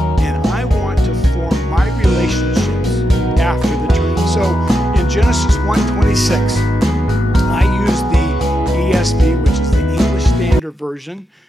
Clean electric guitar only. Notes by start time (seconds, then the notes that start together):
Already playing: C#4 A#4
0.18 B3 G#4
0.44 A#3 F#4
0.70 B3 G#4
0.98 A#3 F#4
1.25 C#4 A#4
1.51 F#4 C#5
1.78 C#4 A#4
2.05 D#4 A#4
2.31 D#4 B4
2.58 B3 G#4
2.84 A#3 F#4
3.11 D#4 A#4
3.38 D#4 B4
3.64 B3 G#4
3.90 B3 F#4
4.17 B3 G#4
4.43 D#4 B4
4.70 B3 G#4
4.97 A#3 F#4
5.23 E4 A#4
5.49 D#4 B4
5.75 B3 G#4
6.02 B3 F#4
6.29 D#4 A#4
6.55 D#4 B4
6.82 B3 G#4
7.08 A#3 F#4
7.34 D#4 A#4
7.61 D#4 B4
7.88 B3 G#4
8.15 B3 F#4
8.41 B3 G#4
8.68 D#4 B4
8.94 B3 G#4
9.20 A#3 F#4
9.47 C#4 A#4
9.73 D#4 B4
10.00 B3 G#4
10.25 A#3 F#4
10.52 D#4 A#4